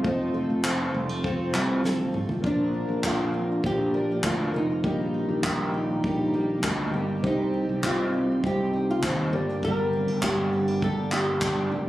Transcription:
Already playing: steel-string acoustic guitar A3
0.03 fretless electric bass F1, twelve-string acoustic guitar F3 C4 F4 A4, grand piano A3 F4, kick
0.07 grand piano D#5
0.34 steel-string acoustic guitar F3, twelve-string acoustic guitar C4 F4 A4
0.50 fretless electric bass F1
0.63 twelve-string acoustic guitar F3 C4 F4 A4, clap
0.94 fretless electric bass F1, steel-string acoustic guitar G3
1.09 steel-string acoustic guitar A3
1.23 twelve-string acoustic guitar F3 C4 F4 A4, kick
1.54 fretless electric bass C2, steel-string acoustic guitar C4, clap
1.83 twelve-string acoustic guitar F3 C4 F4 A4, snare
1.99 high tom
2.13 steel-string acoustic guitar A3, twelve-string acoustic guitar C4 F4 A4, mid tom
2.29 floor tom
2.42 fretless electric bass A#1, twelve-string acoustic guitar A#2 D3 F3 A#3 D4 A#4, grand piano A#3 F4, steel-string acoustic guitar F4, kick
2.46 nylon-string guitar D4, grand piano D5
2.74 steel-string acoustic guitar D4
2.88 fretless electric bass A#1
3.03 twelve-string acoustic guitar A#2 D3 F3 A#3 D4 A#4, nylon-string guitar F4, kick, clap
3.34 steel-string acoustic guitar C4
3.63 fretless electric bass A#1, twelve-string acoustic guitar F3 A#3 D4 A#4, steel-string acoustic guitar F4, nylon-string guitar G4, kick
3.93 twelve-string acoustic guitar F3 A#3 D4 A#4
4.24 fretless electric bass D2, twelve-string acoustic guitar A#2 D3 F3 A#3 D4 A#4, steel-string acoustic guitar F4, nylon-string guitar F4, kick, clap
4.53 fretless electric bass F1, twelve-string acoustic guitar F3 A#3 A#4, nylon-string guitar D#4
4.82 fretless electric bass A#1, twelve-string acoustic guitar A#2 D#3 G3 A#3 D#4 G4, grand piano A#3 G4 D#5, kick
5.14 steel-string acoustic guitar D#4
5.29 fretless electric bass A#1
5.43 twelve-string acoustic guitar A#2 D#3 G3 A#3 D#4 G4, kick, clap
5.74 steel-string acoustic guitar D#4
6.03 fretless electric bass A#1, twelve-string acoustic guitar G3 A#3 D#4 G4, kick
6.33 twelve-string acoustic guitar G3 A#3 D#4 G4
6.63 fretless electric bass D2, twelve-string acoustic guitar A#2 G3 A#3 D#4 G4, kick, clap
6.93 fretless electric bass G1, twelve-string acoustic guitar G3 A#3 D#4 G4
7.22 fretless electric bass C2, twelve-string acoustic guitar C3 G3 C4 D#4 G4, grand piano C4 G4, kick
7.26 nylon-string guitar D#4, grand piano D#5
7.54 steel-string acoustic guitar D#4
7.69 fretless electric bass C2
7.83 twelve-string acoustic guitar C3 G3 C4 D#4 G4, nylon-string guitar F4, kick, clap
8.14 steel-string acoustic guitar D#4
8.43 fretless electric bass C2, twelve-string acoustic guitar G3 C4 D#4 G4, nylon-string guitar G4, kick
8.73 twelve-string acoustic guitar C4 D#4 G4
8.91 nylon-string guitar F4
9.03 fretless electric bass D#2, twelve-string acoustic guitar C3 G3 C4 D#4 G4, nylon-string guitar G4, kick, clap
9.32 fretless electric bass G1, twelve-string acoustic guitar G3 A#3 D4 G4, grand piano A#3 G4 D5
9.62 twelve-string acoustic guitar G2 D3 G3 A#3 D4 G4, nylon-string guitar A#4, kick
9.93 steel-string acoustic guitar C4
10.08 fretless electric bass G1, steel-string acoustic guitar D4
10.22 twelve-string acoustic guitar G2 D3 G3 A#3 D4 G4, nylon-string guitar G4, kick, clap
10.53 steel-string acoustic guitar C4
10.68 steel-string acoustic guitar D4
10.81 fretless electric bass G1, twelve-string acoustic guitar G3 A#3 D4 G4, nylon-string guitar A4, kick
11.11 twelve-string acoustic guitar G3 A#3 D4 G4, nylon-string guitar G4, clap
11.41 fretless electric bass G1, twelve-string acoustic guitar G2 D3 G3 A#3 D4 G4, kick, clap
11.71 fretless electric bass F1, twelve-string acoustic guitar G3 A#3 D4 G4

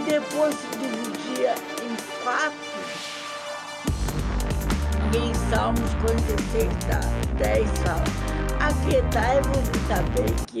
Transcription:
Already playing: analog synth pad D2 A2 F#3 D4, ambient pad D4 A4 F#5, riser
0.10 supersaw synth D4, kick, closed hi-hat
0.21 supersaw synth C5
0.31 supersaw synth D4, open hi-hat
0.42 supersaw synth D4
0.52 analog synth pad D#2 A#2 G3 D#4, ambient pad D#4, supersaw synth D5, kick, closed hi-hat
0.63 supersaw synth D4
0.70 supersaw synth D4, ambient pad A#4, kick, closed hi-hat, shaker
0.83 supersaw synth D5, closed hi-hat
0.94 supersaw synth D5, kick
1.04 supersaw synth D4, closed hi-hat
1.15 supersaw synth D4, kick, closed hi-hat
1.25 supersaw synth D5
1.35 supersaw synth D5, kick, closed hi-hat
1.46 supersaw synth D4
1.57 supersaw synth D4, kick, closed hi-hat, shaker
1.67 supersaw synth D5
1.78 supersaw synth D5, kick, closed hi-hat
1.88 supersaw synth D4
1.99 supersaw synth D4, kick, open hi-hat
2.09 supersaw synth D5
2.20 supersaw synth D5, noise sweep
2.30 supersaw synth D4
2.40 supersaw synth D5
2.51 supersaw synth D4
2.62 supersaw synth D5
2.72 supersaw synth D4
2.82 supersaw synth D5
2.93 supersaw synth D4
3.03 supersaw synth D5
3.14 supersaw synth D4
3.25 supersaw synth D5
3.35 supersaw synth D4
3.45 supersaw synth D5
3.56 supersaw synth D4
3.66 supersaw synth D5
3.77 supersaw synth D4
3.87 wobble bass G1, analog synth pad G3 A#3 D4, kick, closed hi-hat, crash, impact
4.08 detuned saw bass G1, closed hi-hat, shaker
4.19 kick, closed hi-hat
4.29 wobble bass G1
4.40 closed hi-hat
4.50 kick, open hi-hat
4.61 shaker
4.71 detuned saw bass D2, snare, clap, closed hi-hat
4.82 closed hi-hat
4.92 closed hi-hat
5.13 closed hi-hat
5.34 wobble bass A#1, open hi-hat
5.55 kick, closed hi-hat
5.76 detuned saw bass A1, closed hi-hat, shaker
5.87 detuned saw bass D2, kick, closed hi-hat
5.97 detuned saw bass D2
6.08 closed hi-hat
6.18 wobble bass D2, kick, open hi-hat
6.29 shaker
6.39 detuned saw bass G1, snare, clap, closed hi-hat
6.50 closed hi-hat
6.60 wobble bass A#1, closed hi-hat, shaker
6.71 kick
6.81 closed hi-hat
6.92 kick, shaker
7.02 open hi-hat
7.23 wobble bass C2, analog synth pad C3 C4 D#4 G4, kick, closed hi-hat
7.44 detuned saw bass C2, closed hi-hat, shaker
7.55 kick, closed hi-hat
7.65 wobble bass C2
7.76 closed hi-hat
7.86 kick, open hi-hat
7.97 shaker
8.07 detuned saw bass G1, snare, clap, closed hi-hat
8.18 closed hi-hat
8.28 closed hi-hat
8.49 closed hi-hat
8.70 wobble bass D#2, open hi-hat
8.91 kick, closed hi-hat
9.12 detuned saw bass D2, closed hi-hat, shaker
9.23 detuned saw bass G1, kick, closed hi-hat
9.33 detuned saw bass A#1
9.44 closed hi-hat
9.54 wobble bass A#1, kick, open hi-hat
9.65 shaker
9.75 detuned saw bass C2, snare, clap, closed hi-hat
9.86 closed hi-hat
9.96 wobble bass G1, closed hi-hat, shaker
10.07 wobble bass A#1, kick
10.17 closed hi-hat
10.28 wobble bass A#1, kick, shaker
10.38 open hi-hat

